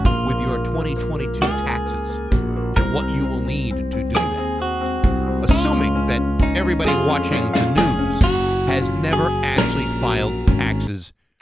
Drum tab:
CC |------------|------------|------------|x-----------|
RD |------------|------------|------------|--x-x-x-x-x-|
HH |x-x-x-x-x-x-|x-x-x-x-x-x-|x-x-x-------|------------|
SD |----r-r-----|------r-----|------o-ooo-|------o-----|
BD |o---------o-|o---------o-|o---o-------|o---------o-|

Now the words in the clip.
with your 2022 taxes and what you will need to do that assuming that everybody watching the news has never actually filed taxes